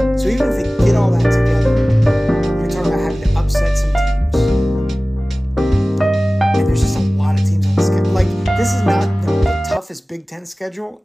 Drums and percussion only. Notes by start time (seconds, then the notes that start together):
0.23 open hi-hat
0.38 closed hi-hat
0.64 open hi-hat
0.79 open hi-hat
1.20 closed hi-hat
1.46 open hi-hat
1.61 open hi-hat
1.75 snare
1.88 snare
2.02 open hi-hat
2.43 closed hi-hat
2.70 open hi-hat
2.84 closed hi-hat
3.10 open hi-hat
3.24 open hi-hat
3.66 open hi-hat
4.07 closed hi-hat
4.33 open hi-hat
4.48 open hi-hat
4.89 closed hi-hat
5.30 closed hi-hat
5.58 open hi-hat
5.72 open hi-hat
6.14 open hi-hat
6.54 closed hi-hat
6.81 open hi-hat
6.96 open hi-hat
7.37 closed hi-hat
7.63 open hi-hat
7.78 closed hi-hat
8.04 open hi-hat
8.19 open hi-hat
8.46 kick, ride
9.01 closed hi-hat
9.28 open hi-hat
9.43 open hi-hat